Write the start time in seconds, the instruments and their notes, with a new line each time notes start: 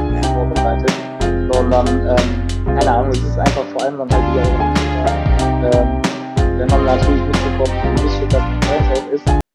Already playing: upright piano D3 D4 F4 G#4 G#5
0.09 fingered electric bass A#1
0.22 fingered electric bass C2, upright piano C3 C4 D#4 G4 G5, closed hi-hat
0.55 fingered electric bass C2, upright piano C3 C4 D#4 G4 G5, closed hi-hat
0.88 snare, clap, closed hi-hat
1.20 fingered electric bass F1, upright piano G#3 C4 F4, closed hi-hat
1.52 fingered electric bass F1, upright piano G#3 C4 F4, closed hi-hat
1.72 snare
1.84 upright piano G#3 C4 F4, closed hi-hat
2.18 snare, clap, closed hi-hat
2.49 closed hi-hat
2.66 fingered electric bass C2, upright piano G#3 C4 F4
2.79 fingered electric bass G1, upright piano G2 G3 B3 D4 D5, closed hi-hat
3.14 fingered electric bass A#1, closed hi-hat
3.46 snare, clap, closed hi-hat
3.79 closed hi-hat
4.10 fingered electric bass D2, upright piano D3 D4 F4 G#4 G#5, string section G#3 D4 F4, kick, closed hi-hat
4.44 kick, closed hi-hat
4.58 upright piano D3 D4 F4 G#4 G#5
4.76 string section D4 F4 G#4, snare, clap, closed hi-hat
5.04 upright piano F3 D4 F4 G#4 F5, closed hi-hat
5.08 string section C4 D#4 G4
5.26 fingered electric bass A#1, kick
5.39 fingered electric bass C2, upright piano C3 C4 D#4 G4 G5, closed hi-hat
5.71 fingered electric bass C2, upright piano C3 C4 D#4 G4 G5, kick, closed hi-hat
6.04 snare, clap, closed hi-hat
6.36 fingered electric bass F1, upright piano G#3 C4 F4, kick, closed hi-hat
6.69 fingered electric bass F1, string section G#3 C4 F4, upright piano G#3 C4 F4, kick, closed hi-hat
6.88 snare
7.00 upright piano G#3 C4 F4, kick, closed hi-hat
7.33 string section C4 F4 G#4, snare, clap, closed hi-hat
7.65 string section C4 D#4 G4, closed hi-hat
7.82 fingered electric bass C2, upright piano G#3 C4 F4
7.95 fingered electric bass G1, upright piano G2 G3 B3 D4 D5, string section B3 D4 F4, kick, closed hi-hat
8.30 fingered electric bass A#1, string section B3 D4 F4, kick, closed hi-hat
8.62 string section B3 D4 G4, snare, clap, closed hi-hat
8.80 kick
8.95 closed hi-hat
9.26 fingered electric bass D2, upright piano D3 D4 F4 G#4 G#5, kick, closed hi-hat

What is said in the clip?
gut ja. vorbereitet, sondern, ähm, keine Ahnung, es ist einfach vor allem dann halt hier auch in Münster, ähm, wenn man natürlich mitbekommt, wie wichtig das den Fans auch ist,